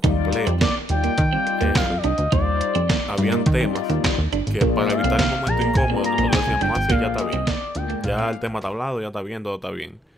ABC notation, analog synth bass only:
X:1
M:4/4
L:1/16
Q:1/4=105
K:Eb
V:1 name="Analog synth bass" clef=bass
E,,3 F,,2 z E,,2 E,2 z E,, z F,, C,, D,, | E,,3 F,,2 z G,,2 E,2 z E,, z E,, G,,, A,,, | B,,,3 C,,2 z B,,,2 B,,2 z B,,, z C,, G,,, A,,, | B,,,3 C,,2 z D,,2 B,,2 z B,,, z B,,, G,,, A,,, |]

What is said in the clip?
completo, eh, habían temas que para evitar el momento incómodo nosotros decíamos, ah, sí, ya está bien. Ya el tema está hablado, ya está bien, todo está bien.